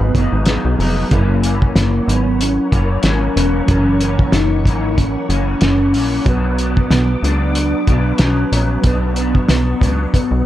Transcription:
Already playing: clean electric guitar G#2 F#3 B3 D#4, reed electric piano F#3 B3 G#4, soft synth lead B3, string machine G#4 D#5 F5 B5
0.00 analog synth bass G#1
0.14 analog synth bass F#1, clean electric guitar G#2 F#3 B3 D#4, kick, closed hi-hat
0.33 analog synth bass G#1
0.46 clean electric guitar G#2 F#3 B3 D#4, reed electric piano F#3 B3 D#4 G#4, soft synth lead B3, snare, closed hi-hat
0.65 analog synth bass B1
0.78 analog synth bass F1, clean electric guitar G#2 F#3 B3, open hi-hat
0.82 clean electric guitar D#4
1.09 analog synth bass F#1, clean electric guitar F#2 E3 A#3 C#4, reed electric piano F#3 C#4 E4, soft synth lead A#3, string machine A#4 C#5 F#5 C#6, kick, closed hi-hat
1.15 reed electric piano A#4
1.42 clean electric guitar F#2 E3 A#3 C#4, closed hi-hat
1.62 kick
1.75 analog synth bass F#1, soft synth lead A#3, snare, closed hi-hat
2.06 analog synth bass G#1, clean electric guitar F#2 E3 C#4, soft synth lead B3, closed hi-hat
2.41 soft synth lead C#4, closed hi-hat
2.71 analog synth bass F#1, clean electric guitar F#2 E3 A#3 C#4, kick, closed hi-hat
3.03 analog synth bass G#1, clean electric guitar F#2 E3 A#3, snare, closed hi-hat
3.08 clean electric guitar C#4
3.35 analog synth bass E1, clean electric guitar F#2 E3 A#3 C#4, soft synth lead C#4, closed hi-hat
3.66 analog synth bass F#1, clean electric guitar F#2 E3 A#3 C#4, reed electric piano E3 F#3 C#4, kick, closed hi-hat
3.71 reed electric piano A#4
3.98 clean electric guitar F#2 E3 A#3 C#4, closed hi-hat
4.19 kick
4.32 analog synth bass F#1, soft synth lead D#4, snare, closed hi-hat
4.64 analog synth bass G#1, clean electric guitar F#2 E3 A#3, kick, closed hi-hat
4.68 clean electric guitar C#4
4.98 soft synth lead C#4, kick, closed hi-hat
5.29 analog synth bass F#1, clean electric guitar F#2 E3 A#3 C#4, closed hi-hat
5.61 analog synth bass F#1, clean electric guitar F#2 E3 A#3 C#4, soft synth lead C#4, snare, closed hi-hat
5.94 analog synth bass A#1, clean electric guitar F#2 E3 A#3, open hi-hat
5.98 clean electric guitar C#4
6.25 analog synth bass B1, clean electric guitar B2 F#3 B3, reed electric piano F#3 B3 F#4, soft synth lead B3, string machine B4 D6, kick, closed hi-hat
6.29 clean electric guitar D4, reed electric piano B4
6.58 clean electric guitar B2 F#3 B3 D4, closed hi-hat
6.77 kick
6.90 analog synth bass B1, soft synth lead B3, snare, closed hi-hat
7.22 analog synth bass C#2, clean electric guitar B2 F#3 B3 D4, soft synth lead D4, closed hi-hat
7.55 closed hi-hat
7.87 analog synth bass B1, clean electric guitar B2 F#3 B3, kick, closed hi-hat
7.91 clean electric guitar D4
8.18 analog synth bass B1, clean electric guitar B2 F#3 B3, soft synth lead C#4, snare, closed hi-hat
8.52 analog synth bass A#1, clean electric guitar F#3 B3, closed hi-hat
8.82 analog synth bass B1, clean electric guitar B2 F#3, reed electric piano F#3 B3 D4, soft synth lead B3, string machine C#6, kick, closed hi-hat
8.86 clean electric guitar B3 D4, reed electric piano B4
9.16 clean electric guitar B2 F#3 B3 D4, closed hi-hat
9.35 kick
9.48 analog synth bass B1, soft synth lead B3, snare, closed hi-hat
9.80 analog synth bass C#2, clean electric guitar B2 F#3 B3 D4, kick, closed hi-hat
10.14 soft synth lead B3, kick, closed hi-hat
10.31 analog synth bass B1

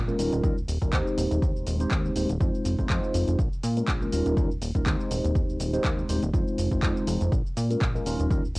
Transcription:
Already playing: analog synth bass A#1
0.08 tine electric piano G#3 A#3 C#4 F4 A#4, cabasa
0.19 analog synth bass D#1, tine electric piano G3 C#4 D#4 F4 A#4, open hi-hat, cabasa
0.33 analog synth bass D#1, closed hi-hat, cabasa
0.43 analog synth bass D#2, tine electric piano G3 C#4 D#4 F4 A#4, kick, closed hi-hat, cabasa
0.57 analog synth bass D#1, cabasa
0.68 analog synth bass D#1, open hi-hat, cabasa
0.81 analog synth bass D#1, tine electric piano G3 C#4 D#4 F4 A#4, kick, closed hi-hat, cabasa
0.92 analog synth bass D#2, tine electric piano G#3 C4 D#4 G4 C5, kick, clap, closed hi-hat, cabasa
1.07 cabasa
1.17 analog synth bass D#1, open hi-hat, cabasa
1.31 analog synth bass D#1, closed hi-hat, cabasa
1.42 analog synth bass D#2, kick, closed hi-hat, cabasa
1.56 analog synth bass D#1, cabasa
1.67 analog synth bass D#1, open hi-hat, cabasa
1.80 tine electric piano G#3 C4 D#4 G4 C5, closed hi-hat, cabasa
1.91 analog synth bass D#2, kick, clap, closed hi-hat, cabasa
2.05 cabasa
2.16 analog synth bass D#1, tine electric piano G#3 C4 D#4 G4 C5, open hi-hat, cabasa
2.29 analog synth bass D#1, closed hi-hat, cabasa
2.40 analog synth bass F2, tine electric piano G#3 C4 D#4 F4 C5, kick, closed hi-hat, cabasa
2.54 cabasa
2.65 analog synth bass F1, open hi-hat, cabasa
2.78 analog synth bass F1, tine electric piano G#3 C4 D#4 F4 C5, kick, closed hi-hat, cabasa
2.89 analog synth bass F2, tine electric piano G#3 C4 D#4 F4 C5, kick, clap, closed hi-hat, cabasa
3.04 cabasa
3.14 analog synth bass F1, open hi-hat, cabasa
3.28 analog synth bass F1, closed hi-hat, cabasa
3.39 kick, closed hi-hat, cabasa
3.53 cabasa
3.63 analog synth bass A#2, open hi-hat, cabasa
3.77 tine electric piano G#3 A#3 C#4 F4 A#4, closed hi-hat, cabasa
3.88 analog synth bass A#1, kick, clap, closed hi-hat, cabasa
4.01 tine electric piano G#3 A#3 C#4 F4 A#4, cabasa
4.12 analog synth bass D#1, tine electric piano G3 C#4 D#4 F4 A#4, open hi-hat, cabasa
4.26 analog synth bass D#1, closed hi-hat, cabasa
4.37 analog synth bass D#2, tine electric piano G3 C#4 D#4 F4 A#4, kick, closed hi-hat, cabasa
4.51 analog synth bass D#1, cabasa
4.62 analog synth bass D#1, open hi-hat, cabasa
4.75 analog synth bass D#1, tine electric piano G3 C#4 D#4 F4 A#4, kick, closed hi-hat, cabasa
4.85 analog synth bass D#2, tine electric piano G#3 C4 D#4 G4 C5, kick, clap, closed hi-hat, cabasa
5.00 cabasa
5.11 analog synth bass D#1, open hi-hat, cabasa
5.24 analog synth bass D#1, closed hi-hat, cabasa
5.35 analog synth bass D#2, kick, closed hi-hat, cabasa
5.49 analog synth bass D#1, cabasa
5.60 analog synth bass D#1, open hi-hat, cabasa
5.73 tine electric piano G#3 C4 D#4 G4 C5, closed hi-hat, cabasa
5.84 analog synth bass D#2, kick, clap, closed hi-hat, cabasa
5.99 cabasa
6.09 analog synth bass D#1, tine electric piano G#3 C4 D#4 G4 C5, open hi-hat, cabasa
6.23 analog synth bass D#1, closed hi-hat, cabasa
6.33 analog synth bass F2, tine electric piano G#3 C4 D#4 F4 C5, kick, closed hi-hat, cabasa
6.48 cabasa
6.58 analog synth bass F1, open hi-hat, cabasa
6.71 analog synth bass F1, tine electric piano G#3 C4 D#4 F4 C5, kick, closed hi-hat, cabasa
6.82 analog synth bass F2, tine electric piano G#3 C4 D#4 F4 C5, kick, clap, closed hi-hat, cabasa
6.97 cabasa
7.07 analog synth bass F1, open hi-hat, cabasa
7.21 analog synth bass F1, closed hi-hat, cabasa
7.32 analog synth bass A#1, kick, closed hi-hat, cabasa
7.46 cabasa
7.57 analog synth bass A#2, open hi-hat, cabasa
7.70 tine electric piano G#3 A#3 C#4 F4 A#4, closed hi-hat, cabasa
7.81 analog synth bass A#1, kick, clap, closed hi-hat, cabasa
7.94 tine electric piano G#3 A#3 C#4 F4 A#4, cabasa
8.06 analog synth bass D#1, tine electric piano G3 C#4 D#4 F4 A#4, open hi-hat, cabasa
8.19 analog synth bass D#1, closed hi-hat, cabasa
8.30 analog synth bass D#2, tine electric piano G3 C#4 D#4 F4 A#4, kick, closed hi-hat, cabasa
8.44 analog synth bass D#1, cabasa
8.55 analog synth bass D#1, open hi-hat

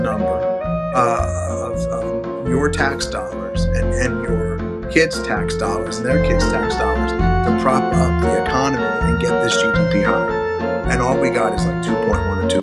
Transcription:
Already playing: upright bass D#2, clarinet C5
0.12 clarinet D#5
0.18 nylon-string guitar F#3 A#3 D#4 F#4, clarinet C#5, darbuka tek
0.32 darbuka tek
0.40 nylon-string guitar F#3 A#3 D#4 F#4, darbuka tek
0.61 upright bass A#1, clarinet D#5
0.65 darbuka dum
0.80 darbuka tek
0.92 nylon-string guitar F3 A#3 C#4, clarinet C#5, darbuka tek
0.96 nylon-string guitar F4
1.16 upright bass F2, clarinet D#5, darbuka tek
1.34 darbuka tek
1.46 nylon-string guitar F3 A#3 C#4 F4, clarinet C#5
1.63 darbuka tek
1.69 upright bass A#1, clarinet C#5
1.74 darbuka dum
2.00 nylon-string guitar F3 A#3 C#4 F4, darbuka tek
2.14 darbuka tek
2.23 nylon-string guitar F3 A#3 C#4 F4, darbuka tek
2.45 upright bass F1, clarinet A4, darbuka dum
2.63 darbuka tek
2.75 nylon-string guitar F3 A3 C4 F4, clarinet A#4, darbuka tek
3.00 upright bass C2, clarinet C5, darbuka tek
3.16 darbuka tek
3.30 nylon-string guitar F3 A3 C4 F4, clarinet C#5, darbuka tek
3.44 darbuka tek
3.55 upright bass F1, clarinet C5, darbuka dum
3.82 nylon-string guitar F3 A3 C4 F4, darbuka tek
3.94 darbuka tek
4.05 nylon-string guitar F3 A3 C4 F4, clarinet A#4, darbuka tek
4.28 upright bass F1, clarinet A4, darbuka dum
4.44 darbuka tek
4.58 nylon-string guitar F3 A3 C4 F4, darbuka tek
4.82 upright bass C2, clarinet C5, darbuka tek
4.97 darbuka tek
5.13 nylon-string guitar F3 A3 C4 F4, clarinet A#4, darbuka tek
5.36 upright bass F1, clarinet A4, darbuka dum
5.50 darbuka tek
5.64 nylon-string guitar F3 A3 C4 F4, darbuka tek
5.76 darbuka tek
5.86 nylon-string guitar F3 A3 C4 F4, darbuka tek
6.09 upright bass F1, clarinet C5, accordion C6, darbuka dum
6.26 darbuka tek
6.38 nylon-string guitar F3 A3 C4 F4 A4, clarinet A#4, accordion A#5, darbuka tek
6.62 upright bass C2, clarinet A4, accordion A5, darbuka tek
6.70 clarinet F#4, accordion F#5
6.77 clarinet A4, accordion A5, darbuka tek
6.94 nylon-string guitar F3 A3 C4 F4 A4, clarinet F4, accordion F5, darbuka tek
7.19 upright bass F1, clarinet F#4, accordion F#5, darbuka dum
7.45 nylon-string guitar F3 A3 C4 F4 A4, clarinet F4, accordion F5, darbuka tek
7.68 nylon-string guitar F3 A3 C4 F4 A4, clarinet F#4, accordion F#5, darbuka tek
7.91 upright bass D#2, clarinet F4, accordion F5, darbuka dum
8.22 nylon-string guitar F#3 A#3 D#4 F#4 A#4, clarinet F#4, accordion F#5, darbuka tek
8.46 upright bass A#1, clarinet A4, accordion A5, darbuka tek
8.61 darbuka tek
8.77 nylon-string guitar F#3 A#3 D#4 F#4 A#4, clarinet A#4, accordion A#5, darbuka tek
9.00 upright bass D#2, clarinet A#4, accordion A#5, darbuka dum
9.15 darbuka tek
9.27 nylon-string guitar F#3 A#3 D#4 F#4 A#4, darbuka tek
9.50 nylon-string guitar F#3 A#3 D#4 F#4 A#4, darbuka tek
9.74 upright bass A#1, clarinet C5, accordion C6, darbuka dum
9.89 darbuka tek
10.04 nylon-string guitar F3 A#3 C#4 F4 A#4, clarinet A#4, accordion A#5, darbuka tek
10.29 upright bass F2, clarinet A4, accordion A5, darbuka tek
10.45 darbuka tek
10.59 nylon-string guitar F3 A#3 C#4 F4 A#4, clarinet F4, accordion F5, darbuka tek
10.84 upright bass A#1, clarinet F#4, accordion F#5, darbuka dum
10.98 darbuka tek
11.09 nylon-string guitar F3 A#3 C#4 F4 A#4, clarinet F4, darbuka tek
11.13 accordion F5
11.31 nylon-string guitar F3 A#3 C#4 F4 A#4, clarinet F#4, darbuka tek
11.37 accordion F#5
11.57 upright bass A#1, clarinet F4, accordion F5, darbuka dum
11.73 darbuka tek
11.86 nylon-string guitar F3 A#3 C#4 F4 A#4, clarinet A4, accordion A5, darbuka tek
12.01 darbuka tek
12.12 upright bass F2, clarinet A#4, accordion A#5, darbuka tek
12.41 nylon-string guitar F3 A#3 C#4 F4 A#4, darbuka tek

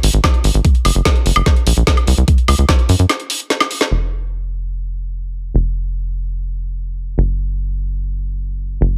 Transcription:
0.03 analog synth bass G#1, open hi-hat
0.14 analog synth bass G#1, closed hi-hat
0.24 kick, snare, closed hi-hat, high woodblock
0.34 closed hi-hat
0.44 analog synth bass G#1, open hi-hat
0.54 analog synth bass G#1, closed hi-hat
0.65 kick, closed hi-hat
0.75 closed hi-hat
0.85 analog synth bass F#1, open hi-hat, high woodblock
0.95 analog synth bass F#1, closed hi-hat
1.05 kick, snare, closed hi-hat
1.16 closed hi-hat
1.26 analog synth bass F#1, open hi-hat
1.36 analog synth bass F#1, high woodblock
1.46 kick, snare, closed hi-hat
1.56 closed hi-hat
1.67 analog synth bass A#1, open hi-hat
1.77 analog synth bass A#1, closed hi-hat
1.87 kick, snare, closed hi-hat
1.97 closed hi-hat, high woodblock
2.07 analog synth bass C2, open hi-hat
2.18 analog synth bass C2, closed hi-hat
2.28 kick, closed hi-hat
2.38 closed hi-hat
2.48 analog synth bass C#2, open hi-hat, high woodblock
2.58 analog synth bass C#2, closed hi-hat
2.69 kick, snare, closed hi-hat
2.79 closed hi-hat
2.89 analog synth bass F#2, open hi-hat
2.99 analog synth bass F#2, closed hi-hat
3.09 snare, closed hi-hat, high woodblock
3.20 closed hi-hat
3.30 open hi-hat
3.40 closed hi-hat
3.50 snare, closed hi-hat
3.60 snare, closed hi-hat, high woodblock
3.71 open hi-hat
3.81 snare, closed hi-hat
3.91 analog synth bass F1
5.54 analog synth bass F1
7.18 analog synth bass F#1
8.81 analog synth bass F#1

